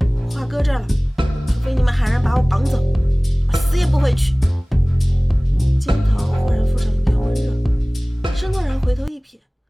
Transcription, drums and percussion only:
0.01 kick
0.31 cabasa
0.60 kick
0.89 cabasa
1.18 kick, cross-stick
1.48 cabasa
1.77 kick
2.06 cabasa
2.36 kick
2.66 cabasa
2.95 kick
3.24 cabasa
3.54 kick, cross-stick
3.83 cabasa
4.13 kick
4.42 cabasa
4.72 kick
5.01 cabasa
5.30 kick
5.60 cabasa
5.88 kick, cross-stick
6.19 cabasa
6.48 kick
6.78 cabasa
7.07 kick
7.36 cabasa
7.66 kick
7.95 cabasa
8.24 kick, cross-stick
8.53 cabasa
8.83 kick

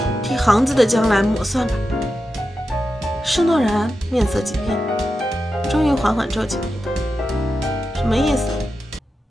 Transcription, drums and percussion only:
0.25 ride
0.38 kick, hi-hat pedal, ride
0.58 ride
0.71 kick, ride
1.04 kick, hi-hat pedal, ride
1.23 ride
1.36 kick, ride
1.69 kick, hi-hat pedal, ride
1.90 kick
2.02 kick, ride
2.34 kick, hi-hat pedal, ride
2.68 kick, ride
3.02 kick, hi-hat pedal, ride
3.35 kick, ride
3.68 kick, hi-hat pedal, ride
3.89 ride
4.01 kick, ride
4.21 kick, ride
4.34 hi-hat pedal
4.54 kick, ride
4.67 kick
4.99 kick, hi-hat pedal, ride
5.19 ride
5.31 kick, ride
5.64 kick, hi-hat pedal, ride
5.97 kick, ride
6.30 kick, hi-hat pedal, ride
6.62 kick, ride
6.96 kick, hi-hat pedal, ride
7.29 kick, ride
7.62 kick, hi-hat pedal, ride
7.83 ride
7.95 kick, ride
8.27 kick, hi-hat pedal, ride
8.47 snare, ride
8.60 kick, ride
8.80 ride
8.92 kick, hi-hat pedal, ride

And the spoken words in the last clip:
替行子的将来抹算吧。施诺然面色几变，终于缓缓皱起眉头。什么意思？